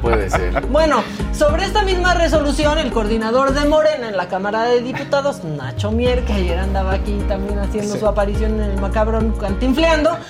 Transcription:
Already playing: sub bass A#1, analog synth pad A#2 G#3 C#4
0.05 synth keys G#3 C#4 F4 A#4, kick, cross-stick, high conga, shaker
0.20 sub bass G#1, shaker
0.34 synth keys G#3 C#4 F4 A#4, kick, low conga, shaker
0.50 high conga
0.63 sub bass G#1, cross-stick, shaker
0.77 synth keys G#3 C#4 F4 A#4, high conga, shaker
0.92 shaker
1.07 high conga
1.19 sub bass F#1, synth keys G#3 C#4 F4 A#4, kick, cross-stick, open hi-hat, high conga, low conga, shaker
1.35 shaker
1.48 sub bass G#1, analog synth pad A#2 C4, synth keys G#3 C4 D#4 A#4, kick, shaker
1.64 high conga
1.77 shaker
1.91 synth keys G#3 C4 D#4 A#4, cross-stick, shaker
2.06 low conga, shaker
2.34 synth keys G#3 C4 D#4 A#4, kick, cross-stick, high conga, shaker
2.49 sub bass F1, shaker
2.62 synth keys G#3 C4 D#4 A#4, kick, low conga, shaker
2.79 high conga
2.91 sub bass F1, cross-stick, shaker
3.06 synth keys G#3 C4 D#4 A#4, high conga, shaker
3.21 shaker
3.35 high conga
3.48 sub bass F1, cross-stick, open hi-hat, high conga, low conga, shaker
3.63 shaker
3.77 analog synth pad C#3 F#3 D#4
5.49 high tom
5.63 mid tom
5.77 mid tom
5.92 floor tom
6.05 sub bass C2, analog synth pad C3 A#3 D#4, synth keys F#3 C4 D#4 A#4, kick, downlifter, shaker
6.34 shaker
6.48 synth keys F#3 C4 D#4 A#4, cross-stick, shaker
6.63 shaker
6.91 synth keys F#3 C4 D#4 A#4, kick, cross-stick, shaker
7.06 sub bass A#1, shaker
7.19 synth keys F#3 C4 D#4 A#4, kick, shaker
7.49 sub bass A#1, cross-stick, shaker
7.63 synth keys F#3 C4 D#4 A#4, shaker
7.78 shaker
8.05 sub bass G#1, cross-stick, shaker
8.20 shaker
8.34 sub bass A#1, analog synth pad A#2 G#3 C#4, synth keys G#3 C#4 F4 A#4, kick, shaker
8.63 shaker
8.77 synth keys G#3 C#4 F4 A#4, cross-stick, shaker
8.91 shaker
9.20 synth keys G#3 C#4 F4 A#4, kick, cross-stick, shaker
9.35 sub bass G#1, shaker
9.48 synth keys G#3 C#4 F4 A#4, kick, shaker
9.77 sub bass G#1, cross-stick, shaker
9.92 synth keys G#3 C#4 F4 A#4, shaker
10.07 shaker

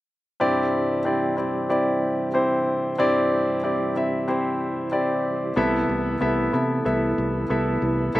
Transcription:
0.40 grand piano G2 C4 E4 G4 D5, tonewheel organ C3 E3 G3 D4 G4
1.05 grand piano C4 E4 G4 D5
1.37 grand piano C4 E4 G4 D5
1.69 grand piano C4 E4 G4 D5
2.34 grand piano C4 E4 G4 C5
2.98 grand piano G2 C4 E4 G4 D5, tonewheel organ E4
3.63 grand piano C4 E4 G4 D5
3.96 grand piano C4 E4 G4 E5
4.28 grand piano C4 E4 G4 C5
4.92 grand piano C4 E4 G4 D5
5.56 fingered electric bass C2, grand piano C3 B3 E4 A4 E5, tonewheel organ E3 A3 B3 A4
5.89 fingered electric bass C2
6.21 fingered electric bass C2, grand piano B3 E4 A4 E5
6.53 fingered electric bass C3, grand piano B3 E4 A4 E5
6.85 fingered electric bass C2, grand piano B3 E4 A4 E5
7.18 fingered electric bass C2
7.50 fingered electric bass C2, grand piano B3 E4 A4 E5
7.82 fingered electric bass C2
8.15 fingered electric bass C2, grand piano C3 A#3 E4 A4 E5, tonewheel organ D4

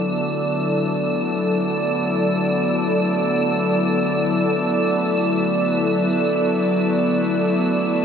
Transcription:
Already playing: synth drone D3 A3, analog synth pad F#3 B3 E4 A4 D5, violin section E6

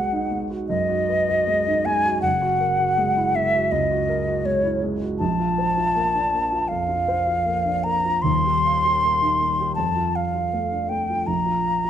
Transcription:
Already playing: grand piano B1 G#3 F#4 B4, flute F#5
0.13 grand piano D#4
0.31 grand piano G#3
0.50 grand piano F#4
0.68 grand piano F#2, flute D#5
0.89 grand piano F#4
1.09 grand piano B4
1.28 grand piano F#4
1.47 grand piano G#3
1.67 grand piano D#4
1.85 grand piano G#3, flute G#5
2.05 grand piano F#4
2.22 grand piano F#1, flute F#5
2.42 grand piano F#4
2.60 grand piano A#4
2.79 grand piano F#4
2.98 grand piano G#3
3.17 grand piano E4
3.35 grand piano G#3, flute E5
3.54 grand piano F#4
3.71 grand piano C#2, flute D#5
3.91 grand piano F#4
4.09 grand piano A#4
4.27 grand piano F#4
4.45 grand piano G#3, flute C#5
4.64 grand piano E4
4.83 grand piano G#3
5.02 grand piano F#4
5.19 grand piano A#1, flute A5
5.39 grand piano F4
5.58 grand piano C5
5.77 grand piano F4
5.96 grand piano A#3
6.15 grand piano D4
6.33 grand piano A#3
6.52 grand piano F4
6.68 grand piano F2, flute F5
6.89 grand piano F4
7.08 grand piano C5
7.27 grand piano F4
7.46 grand piano A#3
7.65 grand piano D4
7.84 grand piano A#3, flute A#5
8.05 grand piano F4
8.22 grand piano D#1 D#2, flute C6
8.45 grand piano G4
8.65 grand piano F5
8.84 grand piano G4
9.03 grand piano A#3
9.22 grand piano D#4
9.41 grand piano A#3
9.60 grand piano G4
9.75 grand piano F2, flute A5
9.96 grand piano F4
10.16 flute F5, grand piano F5
10.34 grand piano F4
10.53 grand piano A3
10.72 grand piano D4
10.89 grand piano A3, flute G5
11.10 grand piano F4
11.27 grand piano A#1, flute A#5
11.46 grand piano F4
11.65 grand piano F5
11.84 grand piano F4

